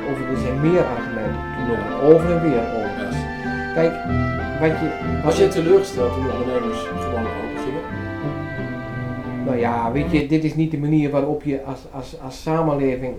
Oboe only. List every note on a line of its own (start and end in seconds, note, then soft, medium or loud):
0.02 0.19 C#5 medium
0.17 0.32 E5 medium
0.33 0.55 D5 medium
0.57 0.63 C5 medium
0.63 0.91 A#4 medium
0.90 0.97 A4 medium
0.96 1.19 C5 medium
1.20 1.28 A#4 medium
1.27 1.90 A4 medium
1.89 2.22 D5 medium
2.20 2.85 F5 medium
2.83 3.13 G5 medium
3.13 3.46 A5 medium
3.45 3.79 G5 medium
3.77 4.08 F5 medium
4.09 4.41 E5 medium
4.40 4.73 G5 medium
4.72 5.05 F5 medium
5.03 5.67 E5 medium
5.97 6.24 D5 medium
6.22 6.28 C5 medium
6.28 6.40 D5 medium
6.54 6.62 E5 medium
6.60 6.87 D5 medium
6.85 6.93 C5 medium
6.92 7.15 D5 medium
7.16 7.20 C5 medium
7.25 7.59 B4 medium
7.57 7.82 A4 medium
7.83 7.91 A4 medium
7.90 9.58 G4 medium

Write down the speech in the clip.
Over, er zijn meer argumenten te noemen, Ja. over en weer overigens. Kijk, wat je... Wat Was je teleurgesteld toen de ondernemers gewoon open gingen? Nou ja, weet je, dit is niet de manier waarop je als, als, als samenleving